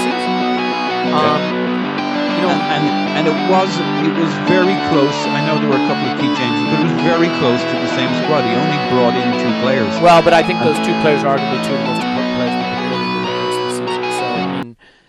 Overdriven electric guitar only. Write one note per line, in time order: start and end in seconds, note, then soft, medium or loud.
0.00 0.11 B3 loud
0.10 0.26 B2 medium
0.10 0.26 F#3 medium
0.10 0.26 B3 loud
0.26 0.40 B2 medium
0.26 0.40 F#3 loud
0.26 0.42 B3 medium
0.41 0.57 B2 loud
0.41 0.56 F#3 loud
0.41 0.56 B3 loud
0.57 0.70 B2 medium
0.57 0.71 F#3 medium
0.57 0.73 B3 loud
0.72 0.88 B2 loud
0.72 0.87 F#3 loud
0.72 0.87 B3 loud
0.88 1.03 B2 medium
0.88 1.03 F#3 medium
0.88 1.05 B3 medium
1.04 1.20 B2 medium
1.04 1.19 F#3 medium
1.04 1.19 B3 medium
1.19 1.34 B2 medium
1.19 1.34 F#3 loud
1.19 1.35 B3 loud
1.35 1.51 B2 medium
1.35 1.50 F#3 medium
1.35 1.50 B3 medium
1.51 1.65 B2 medium
1.51 1.65 F#3 medium
1.51 1.67 B3 loud
1.66 1.80 B2 loud
1.66 1.81 F#3 loud
1.66 4.47 B3 loud
1.82 1.98 G2 loud
1.82 1.97 D3 loud
1.82 1.97 G3 loud
1.97 2.12 G2 medium
1.97 2.11 D3 loud
1.97 2.13 G3 loud
2.12 2.29 G2 medium
2.12 2.27 D3 medium
2.12 2.28 G3 medium
2.28 2.44 G2 medium
2.28 2.43 D3 medium
2.28 2.45 G3 medium
2.44 2.59 G2 loud
2.44 2.59 D3 loud
2.44 2.58 G3 loud
2.59 2.74 G2 medium
2.59 2.75 D3 medium
2.59 2.75 G3 loud
2.75 2.91 G2 medium
2.75 2.91 D3 loud
2.75 2.90 G3 loud
2.91 3.05 G2 medium
2.91 3.05 D3 loud
2.91 3.06 G3 loud
3.06 3.21 G2 medium
3.06 3.20 D3 medium
3.06 3.20 G3 loud
3.21 3.36 G2 medium
3.21 3.36 D3 loud
3.21 3.36 G3 loud
3.37 3.52 G2 medium
3.37 3.53 D3 medium
3.37 3.51 G3 loud
3.53 3.68 G2 medium
3.53 3.69 D3 medium
3.53 3.69 G3 loud
3.69 3.84 G2 medium
3.69 3.83 D3 loud
3.69 3.83 G3 loud
3.84 3.99 G2 medium
3.84 4.00 D3 medium
3.84 4.00 G3 medium
4.00 4.15 G2 medium
4.00 4.14 D3 medium
4.00 4.13 G3 loud
4.14 4.29 G2 medium
4.14 4.30 D3 loud
4.14 4.30 G3 loud
4.30 4.45 G2 medium
4.30 4.45 D3 medium
4.30 4.46 G3 loud
4.46 4.64 D3 medium
4.46 4.64 A3 loud
4.46 4.63 D4 loud
4.63 4.78 D3 medium
4.63 4.79 A3 medium
4.63 4.79 D4 loud
4.79 4.94 D3 medium
4.79 4.93 A3 medium
4.79 4.92 D4 medium
4.93 5.07 D3 medium
4.93 5.08 A3 loud
4.93 5.08 D4 loud
5.09 5.25 D3 medium
5.09 5.24 A3 medium
5.09 5.24 D4 medium
5.25 5.38 D3 medium
5.25 5.39 A3 medium
5.25 5.40 D4 loud
5.40 5.56 D3 loud
5.40 5.56 A3 loud
5.40 5.55 D4 loud
5.56 5.71 D3 medium
5.56 5.71 A3 medium
5.56 5.72 D4 medium
5.72 5.88 D3 loud
5.72 5.88 A3 loud
5.72 5.87 D4 loud
5.88 6.03 D3 medium
5.88 6.04 A3 medium
5.88 6.04 D4 loud
6.04 6.19 D3 medium
6.04 6.19 A3 medium
6.04 6.18 D4 medium
6.19 6.33 D3 medium
6.19 6.34 A3 loud
6.19 6.34 D4 loud
6.34 6.50 D3 medium
6.34 6.50 A3 medium
6.34 6.49 D4 loud
6.51 6.65 D3 medium
6.51 6.65 A3 medium
6.51 6.66 D4 medium
6.66 6.80 D3 loud
6.66 6.81 A3 loud
6.66 6.81 D4 loud
6.81 6.97 E2 loud
6.81 6.96 B2 loud
6.81 6.96 E3 loud
6.97 7.11 E2 medium
6.97 7.12 B2 loud
6.97 7.12 E3 loud
7.12 7.28 E2 loud
7.12 7.27 B2 medium
7.12 7.26 E3 loud
7.27 7.42 E2 medium
7.27 7.42 B2 medium
7.27 7.43 E3 medium
7.43 7.59 E2 medium
7.43 7.58 B2 loud
7.43 7.57 E3 loud
7.58 7.72 E2 medium
7.58 7.73 B2 medium
7.58 7.73 E3 medium
7.73 7.90 E2 loud
7.73 7.89 B2 loud
7.73 7.89 E3 loud
7.90 8.05 E2 medium
7.90 8.06 B2 loud
7.90 8.06 E3 loud
8.06 8.21 E2 medium
8.06 8.20 B2 loud
8.06 8.22 E3 medium
8.21 8.38 B2 loud
8.21 8.37 F#3 loud
8.21 8.37 B3 loud
8.38 8.52 B2 medium
8.38 8.54 F#3 medium
8.38 8.54 B3 medium
8.53 8.70 B2 medium
8.53 8.69 F#3 medium
8.53 8.69 B3 medium
8.70 8.84 B2 medium
8.70 8.84 F#3 loud
8.70 8.85 B3 loud
8.85 9.00 B2 medium
8.85 8.99 F#3 medium
8.85 8.99 B3 medium
9.00 9.15 B2 medium
9.00 9.16 F#3 loud
9.00 9.17 B3 loud
9.16 9.32 B2 medium
9.16 9.32 F#3 loud
9.16 9.31 B3 loud
9.32 9.47 B2 medium
9.32 9.47 F#3 medium
9.32 9.47 B3 loud
9.47 10.08 A2 medium
9.47 10.10 E3 loud
9.47 10.11 A3 loud
10.09 10.72 A2 medium
10.09 10.73 E3 medium
10.09 10.74 A3 medium
10.73 11.35 A2 medium
10.73 11.37 E3 loud
10.73 11.37 A3 loud
11.36 11.99 A2 medium
11.36 11.99 E3 medium
11.36 12.00 A3 medium
11.99 12.61 B2 loud
11.99 12.64 F#3 loud
11.99 12.63 B3 loud
12.62 13.24 B2 medium
12.62 13.27 F#3 medium
12.62 13.26 B3 medium
13.25 13.86 B2 loud
13.25 13.88 F#3 loud
13.25 13.88 B3 medium
13.87 14.34 B2 medium
13.87 14.38 F#3 medium
13.87 14.35 B3 medium
14.35 14.63 F#2 medium
14.35 14.63 C#3 medium
14.35 14.63 F#3 loud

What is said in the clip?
season. Um, you know, he, and and it was it was very close. I know there were a couple of key changes, but it was very close to the same squad. He only brought in two players. Well, but I think and, those two players are arguably two of the most important players in the Premier League over the course of the season. So, I mean,